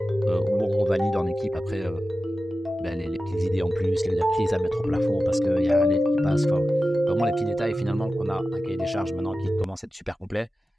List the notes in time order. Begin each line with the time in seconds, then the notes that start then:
Already playing: G#2
0.09 G4
0.22 C5
0.34 A#4
0.47 C5
0.60 G4
0.73 C5
0.86 G4
0.99 G5
1.13 G4
1.27 C5
1.40 G4
1.53 G2
1.68 E4
1.82 A#4
1.96 A4
2.10 A#4
2.24 E4
2.38 A#4
2.51 E4
2.65 E5
2.79 E4
2.93 A#4
3.06 E4
3.20 G2
3.33 A4
3.46 A#4
3.58 A4
3.71 A#4
3.84 A4
3.97 A#4
4.10 A4
4.21 A5
4.34 A4
4.46 A#4
4.59 A4
4.71 A#2
4.84 D4
4.96 C5
5.08 A#4
5.20 C5
5.32 D4
5.44 C5
5.57 D4
5.70 D5
5.82 D4
5.94 C5
6.06 D4
6.18 D3
6.31 F4
6.44 C5
6.56 A#4
6.69 C5
6.82 F4
6.95 C5
7.07 F4
7.20 F5
7.33 F4
7.46 C5
7.59 F4
7.73 C3
7.86 E4
7.99 A#4
8.12 A4
8.26 A#4
8.39 E4
8.52 A#4
8.66 E4
8.80 E5
8.94 E4
9.06 A#4
9.20 E4
9.34 G2
9.46 A4
9.59 A#4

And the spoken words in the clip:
où on valide en équipe après ben, les, petites idées en plus, la prise à mettre au plafond parce qu'il y a un LED qui passe vraiment les petits détails. Finalement, on a un cahier des charges maintenant qui commence à être super complet,